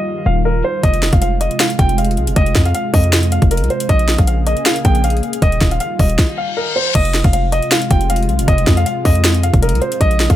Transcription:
Already playing: analog synth pad D#3 G3 F4, grand piano D#5
0.26 808-style bass D#1, grand piano F5
0.45 grand piano A#4
0.64 grand piano C5
0.83 808-style bass F1, analog synth pad C3 G#3, grand piano D#5, kick, closed hi-hat
0.94 closed hi-hat
1.02 snare
1.13 808-style bass F1, grand piano F5, kick, closed hi-hat
1.22 grand piano F5, closed hi-hat
1.41 grand piano D#5, closed hi-hat
1.51 closed hi-hat
1.60 grand piano F5, snare, closed hi-hat
1.70 closed hi-hat
1.79 808-style bass F1, grand piano G5, kick, closed hi-hat
1.89 closed hi-hat
1.98 grand piano F5, closed hi-hat
2.05 closed hi-hat
2.11 closed hi-hat
2.17 808-style bass C2, closed hi-hat
2.27 808-style bass F1, closed hi-hat
2.36 808-style bass F1, grand piano D#5, kick, closed hi-hat
2.46 closed hi-hat
2.55 808-style bass F2, kick, snare
2.65 grand piano F5, closed hi-hat
2.75 grand piano F5, closed hi-hat
2.94 808-style bass F2, grand piano D#5, kick, open hi-hat
3.04 closed hi-hat
3.13 snare, closed hi-hat
3.23 closed hi-hat
3.32 grand piano F5, closed hi-hat
3.42 808-style bass F1, kick, closed hi-hat
3.51 grand piano A#4, closed hi-hat
3.57 808-style bass C2, closed hi-hat
3.64 closed hi-hat
3.70 grand piano C5, closed hi-hat
3.80 closed hi-hat
3.89 808-style bass A#1, analog synth pad C#3 A#3 G#4, grand piano D#5, kick, closed hi-hat
3.99 closed hi-hat
4.08 snare
4.18 808-style bass A#1, grand piano F5, kick, closed hi-hat
4.27 grand piano F5, closed hi-hat
4.47 grand piano D#5, closed hi-hat
4.57 closed hi-hat
4.66 grand piano F5, snare, closed hi-hat
4.76 closed hi-hat
4.85 808-style bass A#1, grand piano G5, kick, closed hi-hat
4.95 closed hi-hat
5.04 grand piano F5, closed hi-hat
5.10 closed hi-hat
5.17 closed hi-hat
5.23 closed hi-hat
5.33 closed hi-hat
5.42 808-style bass D#1, analog synth pad D#3 G3 F4, grand piano D#5, kick, closed hi-hat
5.52 closed hi-hat
5.61 808-style bass D#1, kick, snare
5.71 grand piano F5, closed hi-hat
5.80 grand piano F5, closed hi-hat
5.99 808-style bass D#1, grand piano D#5, kick, open hi-hat
6.10 closed hi-hat
6.19 kick, snare, reverse cymbal
6.38 grand piano F5
6.57 grand piano A#4
6.76 grand piano C5
6.95 808-style bass F1, analog synth pad C3 G#3 F4, grand piano D#5, kick, closed hi-hat, crash
7.05 closed hi-hat
7.14 snare
7.24 808-style bass F1, grand piano F5, kick, closed hi-hat
7.33 grand piano F5, closed hi-hat
7.52 grand piano D#5, closed hi-hat
7.62 closed hi-hat
7.71 grand piano F5, snare, closed hi-hat
7.82 closed hi-hat
7.91 808-style bass F1, grand piano G5, kick, closed hi-hat
8.01 closed hi-hat
8.10 grand piano F5, closed hi-hat
8.16 closed hi-hat
8.23 closed hi-hat
8.29 808-style bass C2, closed hi-hat
8.39 808-style bass F1, closed hi-hat
8.48 808-style bass F1, grand piano D#5, kick, closed hi-hat
8.58 closed hi-hat
8.67 808-style bass F2, kick, snare
8.77 grand piano F5, closed hi-hat
8.86 grand piano F5, closed hi-hat
9.05 808-style bass F2, grand piano D#5, kick, open hi-hat
9.15 closed hi-hat
9.24 snare, closed hi-hat
9.34 closed hi-hat
9.43 grand piano F5, closed hi-hat
9.54 808-style bass F1, kick, closed hi-hat
9.62 grand piano A#4, closed hi-hat
9.69 808-style bass C2, closed hi-hat
9.75 closed hi-hat
9.82 grand piano C5, closed hi-hat
9.92 closed hi-hat
10.01 808-style bass A#1, analog synth pad C#3 A#3 G#4, grand piano D#5, kick, closed hi-hat
10.11 closed hi-hat
10.20 snare
10.30 808-style bass A#1, grand piano F5, kick, closed hi-hat

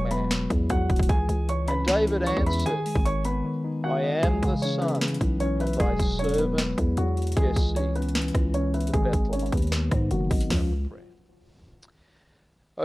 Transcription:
Already playing: 808-style bass E1, tine electric piano F#3 G#3
0.11 tine electric piano B3, grand piano B4 B5, closed hi-hat
0.31 tine electric piano F#3, finger snap, snare, closed hi-hat
0.50 808-style bass E2, tine electric piano E4, kick, closed hi-hat
0.70 808-style bass E2, tine electric piano F#3, grand piano F#4 F#5, kick, closed hi-hat
0.90 808-style bass E1, tine electric piano F#4, kick, closed hi-hat
0.96 808-style bass E1, kick, closed hi-hat
1.03 closed hi-hat
1.09 808-style bass C#2, tine electric piano E3, grand piano G#4 G#5, kick, closed hi-hat
1.29 808-style bass C#2, tine electric piano G#3, closed hi-hat
1.48 tine electric piano E3, grand piano C#5 C#6, closed hi-hat
1.68 tine electric piano C#4, grand piano B4 B5, closed hi-hat
1.88 tine electric piano E3, finger snap, snare, closed hi-hat
2.07 tine electric piano E4, closed hi-hat
2.26 tine electric piano E3, grand piano C#5 C#6, closed hi-hat
2.37 808-style bass E2, kick
2.46 grand piano B4 B5, tine electric piano E5, closed hi-hat
2.53 closed hi-hat
2.60 closed hi-hat
2.66 tine electric piano D#3, grand piano G#4 G#5, closed hi-hat
2.86 tine electric piano G#3, open hi-hat
2.95 808-style bass G#1, kick
3.05 tine electric piano D#3, grand piano C#5 C#6, closed hi-hat
3.25 tine electric piano B3, grand piano B4 B5, closed hi-hat
3.44 tine electric piano D#3
3.64 tine electric piano D#4
3.84 tine electric piano D#3, grand piano F#4 F#5
4.04 tine electric piano D#5
4.23 808-style bass C#2, tine electric piano E3, grand piano G#3 G#4, kick, closed hi-hat
4.42 808-style bass C#3, tine electric piano G#3, kick, closed hi-hat
4.62 tine electric piano E3, grand piano C#4 C#5, closed hi-hat
4.81 grand piano B3 B4, tine electric piano C#4, closed hi-hat
4.88 closed hi-hat
4.95 closed hi-hat
5.01 tine electric piano E3, finger snap, snare, closed hi-hat
5.08 closed hi-hat
5.14 closed hi-hat
5.21 808-style bass B1, tine electric piano E4, kick, closed hi-hat
5.40 tine electric piano E3, grand piano C#4 C#5, closed hi-hat
5.60 grand piano B3 B4, tine electric piano E5, closed hi-hat
5.67 closed hi-hat
5.73 closed hi-hat
5.80 808-style bass E1, tine electric piano F#3, grand piano G#3 G#4, kick, closed hi-hat
5.99 808-style bass E1, tine electric piano G#3, kick, closed hi-hat
6.18 tine electric piano F#3, grand piano C#4 C#5, closed hi-hat
6.24 closed hi-hat
6.29 closed hi-hat
6.34 closed hi-hat
6.38 tine electric piano B3, grand piano B3 B4, closed hi-hat
6.58 tine electric piano F#3, finger snap, snare, closed hi-hat
6.78 808-style bass E2, tine electric piano E4, kick, closed hi-hat
6.97 808-style bass E2, tine electric piano F#3, grand piano F#3 F#4, closed hi-hat
7.17 tine electric piano F#4, closed hi-hat
7.22 closed hi-hat
7.27 closed hi-hat
7.32 closed hi-hat
7.37 808-style bass C#2, tine electric piano E3, grand piano G#3 G#4, kick, closed hi-hat
7.56 808-style bass C#2, tine electric piano G#3, kick, closed hi-hat
7.76 tine electric piano E3, grand piano C#4 C#5, closed hi-hat
7.96 grand piano B3 B4, tine electric piano C#4, closed hi-hat
8.02 closed hi-hat
8.09 closed hi-hat
8.15 tine electric piano E3, finger snap, snare, closed hi-hat
8.22 closed hi-hat
8.28 closed hi-hat
8.35 808-style bass C#2, tine electric piano E4, kick, cross-stick, closed hi-hat
8.54 tine electric piano E3, grand piano C#4 C#5, closed hi-hat
8.74 grand piano B3 B4, tine electric piano E5, closed hi-hat
8.81 closed hi-hat
8.87 closed hi-hat
8.93 808-style bass G#1, tine electric piano D#3, grand piano G#3 G#4, kick, closed hi-hat
9.13 808-style bass G#1, tine electric piano G#3, kick, closed hi-hat
9.32 tine electric piano D#3, grand piano C#4 C#5, closed hi-hat
9.39 closed hi-hat
9.46 closed hi-hat
9.52 808-style bass D#2, tine electric piano B3, grand piano B3 B4, kick, closed hi-hat
9.57 closed hi-hat
9.62 closed hi-hat
9.67 closed hi-hat
9.72 tine electric piano D#3, finger snap, cross-stick, snare, closed hi-hat
9.91 808-style bass G#2, tine electric piano D#4, kick, cross-stick, closed hi-hat
10.11 808-style bass F#1, tine electric piano D#3, grand piano F#3 F#4, closed hi-hat
10.31 808-style bass G#1, tine electric piano D#5, kick, closed hi-hat, open hi-hat
10.41 closed hi-hat
10.50 808-style bass C#2, tine electric piano F3 G#3 C#4 F4, grand piano F3, snare, floor tom, open hi-hat

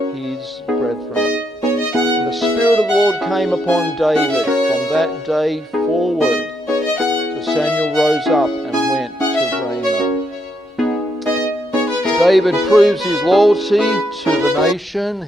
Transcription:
0.68 synth stab B3 D#4 G#4
1.16 synth stab B3 D#4 G#4, violin section D#5
1.63 synth stab B3 D#4 G#4, violin section C#5
1.79 violin section D#5
1.94 synth stab B3 E4 G#4, violin section F#5
2.42 synth stab B3 E4 G#4, violin section E5
2.58 violin section E5
2.90 violin section F#5
3.21 synth stab C#4 E4 G#4
3.68 synth stab C#4 E4 G#4, violin section G#5
4.16 synth stab C#4 E4 G#4, violin section F#5
4.31 violin section E5
4.47 synth stab C#4 F#4 A#4, violin section C#5
4.94 synth stab C#4 F#4 A#4
5.73 synth stab B3 D#4 G#4
6.21 synth stab B3 D#4 G#4, violin section D#5
6.68 synth stab B3 D#4 G#4, violin section C#5
6.84 violin section D#5
7.00 synth stab B3 E4 G#4, violin section F#5
7.47 synth stab B3 E4 G#4, violin section E5
7.63 violin section E5
7.95 violin section F#5
8.26 synth stab C#4 E4 G#4
8.73 synth stab C#4 E4 G#4, violin section G#5
9.20 synth stab C#4 E4 G#4, violin section F#5
9.37 violin section E5
9.52 synth stab C#4 F#4 A#4
9.84 violin section C#5
9.99 synth stab C#4 F#4 A#4
10.78 synth stab B3 D#4 G#4
11.26 synth stab B3 D#4 G#4, violin section D#5
11.73 synth stab B3 D#4 G#4, violin section C#5
11.89 violin section B4
12.05 synth stab B3 E4 G#4, violin section A#4
12.52 synth stab B3 E4 G#4, violin section B4
12.69 violin section C#5
13.00 violin section B4
13.31 synth stab C#4 E4 G#4
13.78 synth stab C#4 E4 G#4, violin section B4
14.26 synth stab C#4 E4 G#4, violin section A#4
14.42 violin section B4
14.57 synth stab C#4 F#4 A#4, violin section C#5

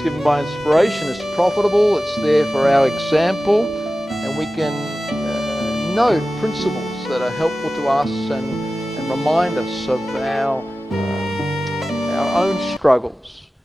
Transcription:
Already playing: felt piano E2 B2, fiddle B4
0.20 fiddle C#5
0.26 felt piano D3, fiddle B4
0.72 felt piano G3, fiddle E5
1.20 fiddle D5
2.17 felt piano A2
2.63 felt piano E3
3.11 felt piano D4
3.61 felt piano E4 D5
3.86 felt piano E5
4.09 felt piano A2 F#5, fiddle E5
4.36 felt piano G5
4.59 felt piano E3 A5, fiddle E5
5.09 felt piano D2, string section E3 D4 F#4, fiddle D5
5.60 felt piano A2
6.08 felt piano D3, fiddle A4
6.59 felt piano F#3
7.05 fiddle B4
8.02 felt piano A2, string section C#4 A4, fiddle A4
8.51 felt piano E3
8.98 felt piano C#4
9.47 felt piano E4
10.08 fiddle B4
10.17 fiddle A4
10.26 fiddle G4
10.35 fiddle A4
10.91 felt piano G2, string section G3 D4 A#4, fiddle A#4
11.39 felt piano D3
11.82 fiddle E5
11.89 felt piano A#3, fiddle D5
12.37 felt piano D4

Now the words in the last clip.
given by inspiration it's profitable, it's there for our example, and we can uh, note principles that are helpful to us and, and remind us of our, um, our own struggles.